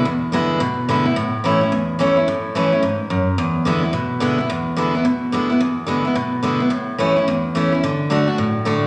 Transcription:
0.05 E2
0.32 D3 G#3 B3 E4
0.60 B2
0.89 D3 G#3 B3 E4
1.06 B3 E4
1.16 A2
1.44 E3 A3 C#4 E4
1.61 C#4 E4
1.72 E2
1.99 E3 A3 C#4 E4
2.17 C#4 E4
2.28 A2
2.55 E3 A3 C#4 E4
2.73 C#4 E4
2.82 G#2
3.10 F#2
3.38 E2
3.65 D3 G#3 B3 E4
3.83 B3 E4
3.93 B2
4.20 D3 G#3 B3 E4
4.38 B3 E4
4.50 E2
4.76 D3 G#3 B3 E4
4.95 B3 E4
5.05 B2
5.32 D3 G#3 B3 E4
5.50 B3 E4
5.61 E2
5.87 D3 G#3 B3 E4
6.05 B3 E4
6.15 B2
6.43 D3 G#3 B3 E4
6.60 B3 E4
6.70 A2
6.98 E3 A3 C#4 E4
7.16 C#4 E4
7.28 E2
7.55 E3 A3 C#4 E4
7.72 C#4 E4
7.83 D3
8.10 D3 A3 D4 F#4
8.28 D4 F#4
8.38 A2
8.65 D3 A3 D4 F#4

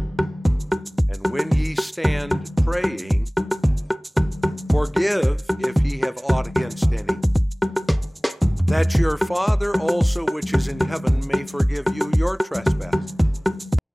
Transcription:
0.19 cross-stick, high conga, low conga
0.45 kick, low conga, shaker
0.60 shaker
0.72 cross-stick, high conga, shaker
0.86 shaker
0.98 kick, shaker
1.14 shaker
1.25 cross-stick, high conga, shaker
1.39 cross-stick, shaker
1.51 kick, low conga, shaker
1.65 shaker
1.78 cross-stick, shaker
1.93 shaker
2.04 kick, cross-stick, high conga, low conga, shaker
2.20 shaker
2.31 cross-stick, high conga, low conga, shaker
2.46 shaker
2.58 kick, low conga, shaker
2.72 shaker
2.84 cross-stick, high conga, shaker
2.98 shaker
3.10 kick, shaker
3.26 shaker
3.37 cross-stick, high conga, shaker
3.51 cross-stick, shaker
3.64 kick, low conga, shaker
3.77 shaker
3.91 cross-stick, shaker
4.05 shaker
4.17 kick, cross-stick, high conga, low conga, shaker
4.32 shaker
4.43 cross-stick, high conga, low conga, shaker
4.58 shaker
4.70 kick, low conga, shaker
4.85 shaker
4.96 cross-stick, high conga, shaker
5.11 shaker
5.23 kick, shaker
5.39 shaker
5.49 cross-stick, high conga, shaker
5.64 cross-stick, shaker
5.76 kick, low conga, shaker
5.90 shaker
6.03 cross-stick, shaker
6.17 shaker
6.29 kick, cross-stick, high conga, low conga, shaker
6.44 shaker
6.55 cross-stick, high conga, low conga, shaker
6.70 shaker
6.82 kick, low conga, shaker
6.97 shaker
7.09 cross-stick, high conga, shaker
7.23 kick, shaker
7.35 kick, shaker
7.51 shaker
7.62 cross-stick, high conga, shaker
7.76 cross-stick, shaker
7.89 kick, snare, low conga, shaker
8.02 shaker
8.16 shaker
8.24 snare
8.30 shaker
8.41 kick, mid tom, high conga, low conga, shaker
8.57 floor tom, shaker
8.68 high conga, low conga, shaker
8.77 floor tom
8.83 shaker
8.95 kick, low conga, shaker
9.10 shaker
9.21 cross-stick, high conga, shaker
9.35 shaker
9.48 kick, shaker
9.63 shaker
9.74 cross-stick, high conga, shaker
9.89 cross-stick, shaker
10.01 kick, shaker
10.14 shaker
10.28 cross-stick, shaker
10.42 high conga, shaker
10.54 kick, cross-stick, high conga, low conga, shaker
10.69 shaker
10.80 cross-stick, high conga, low conga, shaker
10.95 shaker
11.07 kick, low conga, shaker
11.22 shaker
11.34 cross-stick, high conga, shaker
11.48 shaker
11.60 kick, shaker
11.76 shaker
11.87 cross-stick, high conga, shaker
12.01 cross-stick, shaker
12.13 kick, shaker
12.27 shaker
12.40 cross-stick, shaker
12.54 high conga, shaker
12.66 kick, cross-stick, high conga, low conga, shaker
12.81 shaker
12.92 cross-stick, high conga, low conga, shaker
13.07 shaker
13.19 kick, low conga, shaker
13.34 shaker
13.46 cross-stick, high conga, shaker
13.60 shaker
13.72 kick, shaker

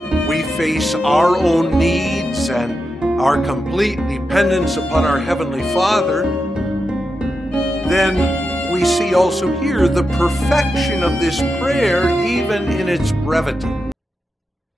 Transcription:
Already playing: G#3
0.11 D#2 D#3 A#3 D#4 G4 D#5, frame drum
0.43 C4 C5
0.76 D#4 C5, frame drum
1.08 F4
1.40 D#4, frame drum
1.59 C#5
1.72 D#2 C#4 F4 D#5, frame drum
2.05 C4, frame drum
2.37 C#4, frame drum
2.69 D#4
3.02 F4, frame drum
3.33 C#2 C#3 A#3 C#4 F4, frame drum
3.66 C4
3.98 C4, frame drum
4.30 C#4 C#5
4.61 D#4 F5, frame drum
4.94 D#2 G3 C#4 D#4, frame drum
5.27 C#4
5.59 F4 D#5, frame drum
5.90 G4 C#5
6.24 D#4, frame drum
6.55 G#1 D#3 G#3 D#4 G4, frame drum
6.89 C4
7.21 C4, frame drum
7.53 C#4 D#5
7.85 D#4 G5, frame drum
8.17 D#2 C#3 G3 C#4 D#4 F5, frame drum
8.49 C#4, frame drum
8.82 F4 D#5, frame drum
9.13 G4 C#5, frame drum
9.46 D#4, frame drum
9.78 C#2 A#3 C#4 F4, frame drum
10.09 C4 F5
10.41 C4 G#5, frame drum
10.74 C#4 G5
11.06 D#4, frame drum
11.38 D#2 C#3 G3 C#4 D#4 F5, frame drum
11.71 C#4
12.03 F4, frame drum
12.36 G4 D#5
12.67 D#4, frame drum
12.99 G#1 D#3 G#3 D#4 G4, frame drum
13.32 C4
13.63 C4, frame drum

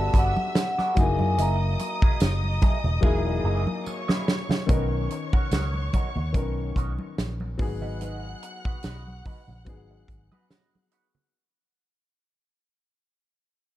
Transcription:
Already playing: G3 B3 D4 F#4 A4 E5 A5 E6
0.14 G1 B3 F#4 A4 D5, kick, closed hi-hat, muted conga
0.18 F#5
0.37 muted clean electric guitar stroke, high conga
0.55 muted clean electric guitar stroke, snare, closed hi-hat, tambourine, muted conga
0.59 F#5
0.78 B3 F#4 A4 D5, snare, high conga
0.95 F#1 F#3 G#3 D#4 E4 G#4 D#5 D#6, muted clean electric guitar stroke, kick, closed hi-hat, muted conga
1.00 A#3 G#5
1.19 F#2, muted clean electric guitar stroke, low conga
1.38 F#1 A#3 E4 G#4 D#5 A#5, closed hi-hat, muted conga
1.79 muted clean electric guitar stroke, closed hi-hat, muted conga
2.02 A#3 E4 G#4 D#5, kick
2.20 F#1, snare, closed hi-hat, tambourine, muted conga
2.44 high conga
2.62 A#3 E4 G#4 D#5, kick, closed hi-hat, muted conga, high conga
2.84 E1, muted clean electric guitar stroke, low conga
3.01 E1 F#3 G#3 A#3 D#4 E4 G#4, kick, muted conga
3.27 muted clean electric guitar stroke
3.44 F#1 A#3 E4 G#4 D#5
3.67 muted clean electric guitar stroke, high conga
3.85 C#5 C#6, muted clean electric guitar stroke, tambourine, muted conga
4.08 A#3 E4 G#4 D#5, snare, high conga
4.27 muted clean electric guitar stroke, snare
4.49 muted clean electric guitar stroke, snare, low conga
4.67 B1 D#3 B3 C#4 F#4 A#4 C#5 D#5 C#6, kick, closed hi-hat
4.92 muted clean electric guitar stroke
5.11 muted clean electric guitar stroke, closed hi-hat
5.33 C#4 F#4 A#4 F#5, kick
5.51 C#2 C#4 F#4 A#4 D#5, snare, closed hi-hat, tambourine, muted conga
5.74 muted clean electric guitar stroke, high conga
5.93 C#4 F#4 A#4 D#5, kick, closed hi-hat, muted conga, high conga, low conga
6.16 D#2, muted clean electric guitar stroke, low conga
6.33 B1 D#3 B3 C#4 A#4, muted clean electric guitar stroke, kick, closed hi-hat, muted conga
6.76 B1 C#4 F#4 A#4 D#5, kick, closed hi-hat, muted conga
6.99 muted clean electric guitar stroke, high conga
7.18 A#1, muted clean electric guitar stroke, snare, closed hi-hat, tambourine
7.40 muted clean electric guitar stroke, high conga
7.58 G#1 F#3 B3 D#4 G#4 F#5 F#6, kick, open hi-hat, muted conga
7.81 D#4 F#4 B4 D#5, low conga
8.01 D#4 F#4 B4 D#5, closed hi-hat, muted conga
8.24 muted clean electric guitar stroke
8.43 muted clean electric guitar stroke, closed hi-hat
8.65 D#4 F#4 B4 F#5, kick
8.83 B1 D#4 F#4 B4 D#5, snare, closed hi-hat, tambourine, muted conga
9.07 muted clean electric guitar stroke, high conga
9.25 D#4 F#4 B4 D#5, kick, open hi-hat, high conga, low conga
9.48 A#1, muted clean electric guitar stroke, low conga
9.65 F#3 B3 D#4 G#4, muted clean electric guitar stroke, kick, closed hi-hat
9.91 muted clean electric guitar stroke
10.08 G#1, kick, closed hi-hat
10.32 D#4 F#4 B4 D#5, high conga
10.51 D#4 F#4 B4 D#5, snare, closed hi-hat, tambourine, muted conga
10.74 muted clean electric guitar stroke, high conga
10.91 D#4 F#4 B4 F#5, closed hi-hat
11.15 muted clean electric guitar stroke, low conga

